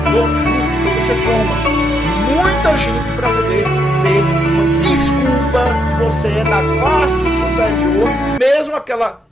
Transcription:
Already playing: D2 D3 A3 E4 F#4
0.06 D4 E4
0.45 B1 F#4
0.67 E4
0.86 E4 F#4
1.25 A1 D4
1.46 E4
1.65 D4 C#5
2.05 D4
2.45 A1 E3 C#4 C#5
3.05 A1
3.25 E4 A4
3.65 C#2 F#4
4.05 E4
4.45 D4
4.85 C#4
5.25 C#2 D4
5.65 D2 D3 A3 D4 E4 F#4
6.25 D2
6.45 E4 A4
6.85 B1 F#4
7.25 E4
7.61 A1 E4
7.65 D4
8.05 C#4

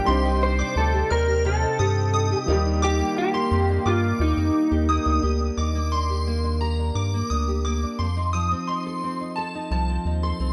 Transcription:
Already playing: F3 A#3 D4 G4 G5
0.05 C2 C3 G3 C4 D4 D#4 C5 C6
0.10 C5
0.25 D#4
0.42 G4 C5
0.59 D5 D6
0.76 D2 D#4 A4
0.94 G4
1.10 D#2 A#4 D5 F6
1.28 G4
1.45 C3 A4
1.61 D#4
1.79 G2 G4 D#6
2.13 D#4 D#6
2.31 G4
2.41 G4
2.46 D#2 D#3 F3 A#3 D#4
2.51 G3 G4
2.66 D4
2.82 D#3 G4 D6
3.00 A#3
3.17 D4 G4
3.34 G4 C6
3.51 F2 A#3
3.69 D4
3.85 G2 F4 G4 D6
4.19 D#2 D#4
4.37 F2 A#3
4.71 D#2 G4
4.89 A#3 D#6
5.05 D2 D4
5.23 D2 G4
5.40 D4
5.57 D#2 D#3 D6
5.75 A#3
5.92 D4 C6
6.10 G4
6.27 A#3
6.44 D4
6.61 G4 A#5
6.79 D4
6.95 G2 D6
7.14 A#3
7.30 D2 D4 D#6
7.48 G4
7.65 A#3 D6
7.83 D4
7.99 F2 F3 C6
8.17 D#4
8.33 F3 D#6
8.51 C4
8.67 D#4 C6
8.86 A4
9.04 C4
9.21 D#4
9.36 A4 A5
9.55 D#4
9.71 C2 F3 A5
9.89 C4
10.05 D#2 D#4
10.23 A4 C6
10.40 C2 C4

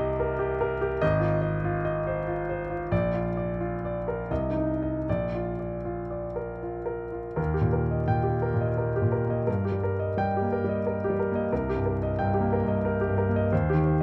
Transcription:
Already playing: C2 G4 D#5
0.20 A#4
0.39 G4
0.61 A#4
0.81 G4
1.01 G#1 D#5
1.20 F4
1.42 D#5
1.64 F4
1.85 D#5
2.07 C5
2.27 F4
2.49 C5
2.70 F4
2.91 A#1 D5
3.14 F4
3.37 D5
3.60 F4
3.85 D5
4.08 A#4
4.31 C2 D#5
4.50 D#4
4.57 D#4
4.82 D#5
5.09 A#1 D5
5.35 F4
5.59 D5
5.85 F4
6.10 D5
6.36 A#4
6.63 F4
6.86 A#4
7.12 F4
7.36 D#2 A#4
7.54 G4
7.61 A#2
7.73 A#4
7.91 D#5
8.08 A#2 G5
8.23 G4
8.30 A#3
8.42 A#4
8.54 A#2
8.61 D#5
8.78 A#4
8.96 G4
9.02 A#2
9.12 A#4
9.25 A#3
9.30 D#5
9.47 G2 A#4
9.65 G4
9.72 G3
9.83 A#4
10.00 D#5
10.17 G3 G5
10.37 G4
10.42 A#3
10.52 A#4
10.64 G3
10.69 D#5
10.87 A#4
11.04 G4
11.10 G3
11.19 A#4
11.32 A#3 D#5
11.53 C2 A#4
11.69 G4
11.75 G2
11.86 A#4
12.03 D#5
12.19 G2 G5
12.34 G4
12.40 A#3
12.53 A#4
12.63 G2
12.68 D#5
12.85 A#4
13.01 G4
13.07 G2
13.18 A#4
13.29 A#3
13.36 D#5
13.52 D#2 C5
13.69 G4
13.74 D#3
13.84 C5

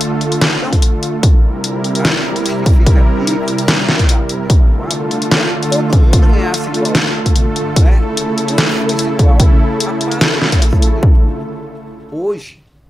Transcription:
Already playing: D3 A3 F4 A4
0.01 closed hi-hat
0.21 closed hi-hat
0.32 closed hi-hat
0.41 snare, closed hi-hat
0.73 kick, closed hi-hat
0.82 closed hi-hat
1.03 closed hi-hat
1.23 C3 G3 E4 A#4, kick, closed hi-hat
1.64 closed hi-hat
1.84 closed hi-hat
1.95 closed hi-hat
2.05 snare, closed hi-hat
2.36 closed hi-hat
2.46 closed hi-hat
2.66 kick, closed hi-hat
2.86 kick, closed hi-hat
3.27 closed hi-hat
3.48 closed hi-hat
3.58 closed hi-hat
3.68 snare, closed hi-hat
3.89 snare
3.99 kick, closed hi-hat
4.09 closed hi-hat
4.29 closed hi-hat
4.50 D3 A3 F4 A4, kick, closed hi-hat
4.91 closed hi-hat
5.11 closed hi-hat
5.22 closed hi-hat
5.31 snare, closed hi-hat
5.63 closed hi-hat
5.72 closed hi-hat
5.93 kick, closed hi-hat
6.13 kick, closed hi-hat
6.54 closed hi-hat
6.74 closed hi-hat
6.85 closed hi-hat
6.95 snare, closed hi-hat
7.26 kick, closed hi-hat
7.36 closed hi-hat
7.56 closed hi-hat
7.76 C#3 E4, kick, closed hi-hat
8.17 closed hi-hat
8.38 closed hi-hat
8.48 closed hi-hat
8.58 snare, closed hi-hat
8.89 closed hi-hat
8.99 closed hi-hat
9.19 kick, closed hi-hat
9.40 kick, closed hi-hat
9.80 closed hi-hat
10.01 closed hi-hat
10.11 closed hi-hat
10.21 snare, closed hi-hat
10.42 snare
10.52 kick, closed hi-hat
10.62 closed hi-hat
10.73 kick
10.82 closed hi-hat
11.03 D3 A3 F4 A4, kick

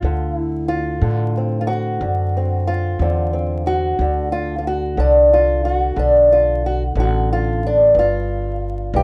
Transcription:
Already playing: F4
0.03 D2 D3
0.36 E4
0.68 F4
1.02 A2 D3
1.37 C4
1.61 F4
1.67 F#4
2.01 F#2 D3
2.37 C4
2.67 F4
2.99 E2 D3 C4
3.33 C4
3.67 F#4
3.99 D2 D3
4.32 F4
4.58 F4
4.67 F#4
4.97 C2 D3 D4
5.33 F4
5.65 F#4
5.96 B1 D3 D4
6.32 F4
6.66 F#4
6.95 A1 D3
7.00 F#4
7.33 F4
7.67 D4
7.95 G1 G2
7.99 F4
8.94 B1 G2 G4

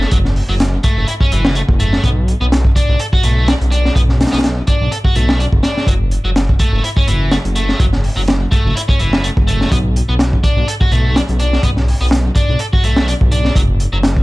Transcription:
Already playing: A3
0.01 snare
0.11 F#1 F#3, kick, closed hi-hat
0.25 snare
0.36 open hi-hat
0.49 F#1 F#3
0.60 snare, closed hi-hat
0.83 A3, kick, closed hi-hat
0.97 F#1
1.08 E4, closed hi-hat
1.21 C#4, kick
1.32 F#1 E3, closed hi-hat
1.45 snare
1.55 A3, closed hi-hat
1.69 F#1, kick
1.80 A3, closed hi-hat
1.93 snare
2.04 B1 B3, kick, closed hi-hat
2.28 closed hi-hat
2.41 B1 B3
2.52 snare, closed hi-hat
2.65 kick
2.76 D4, kick, closed hi-hat
2.89 B1
2.99 A4, closed hi-hat
3.13 F#4, kick
3.23 B1 A3, closed hi-hat
3.47 D4, snare, closed hi-hat
3.61 B1, closed hi-hat
3.71 D4, closed hi-hat
3.85 snare
3.95 B1 B3, kick, closed hi-hat
4.09 snare
4.21 snare, closed hi-hat
4.27 snare, closed hi-hat
4.32 B1 B3, snare, closed hi-hat
4.38 snare, closed hi-hat
4.44 snare, closed hi-hat
4.67 D4, kick, closed hi-hat
4.81 B1
4.91 A4, closed hi-hat
5.05 F#4, kick
5.15 B1 A3, closed hi-hat
5.29 snare
5.39 D4, closed hi-hat
5.53 F#1, kick
5.63 D4, snare, closed hi-hat
5.77 snare
5.87 F#1 F#3, kick, closed hi-hat
6.11 closed hi-hat
6.25 F#1 F#3
6.36 snare, closed hi-hat
6.49 kick
6.59 A3, kick, closed hi-hat
6.73 F#1
6.83 E4, closed hi-hat
6.97 C#4, kick
7.07 F#1 E3, closed hi-hat
7.31 A3, snare, closed hi-hat
7.45 F#1, closed hi-hat
7.55 A3, closed hi-hat
7.69 snare
7.79 F#1 F#3, kick, closed hi-hat
7.93 snare
8.04 open hi-hat
8.17 F#1 F#3
8.28 snare, closed hi-hat
8.51 A3, kick, closed hi-hat
8.65 F#1
8.75 E4, closed hi-hat
8.88 C#4, kick
8.99 F#1 E3, closed hi-hat
9.13 snare
9.23 A3, closed hi-hat
9.37 F#1, kick
9.47 A3, closed hi-hat
9.61 snare
9.71 B1 B3, kick, closed hi-hat
9.96 closed hi-hat
10.09 B1 B3
10.19 snare, closed hi-hat
10.33 kick
10.43 D4, kick, closed hi-hat
10.57 B1
10.68 A4, closed hi-hat
10.81 F#4, kick
10.91 B1 A3, closed hi-hat
11.15 D4, snare, closed hi-hat
11.29 B1, closed hi-hat
11.39 D4, closed hi-hat
11.53 snare
11.63 B1 B3, kick, closed hi-hat
11.77 snare
11.88 open hi-hat
12.01 B1 B3
12.11 snare, closed hi-hat
12.35 D4, kick, closed hi-hat
12.49 B1
12.59 A4, closed hi-hat
12.73 F#4, kick
12.84 B1 A3, closed hi-hat
12.96 snare
13.08 D4, closed hi-hat
13.21 B1, kick
13.32 D4, closed hi-hat
13.45 snare
13.56 F#1 F#3, kick, closed hi-hat
13.80 closed hi-hat
13.93 F#1 F#3
14.03 snare, closed hi-hat
14.17 kick

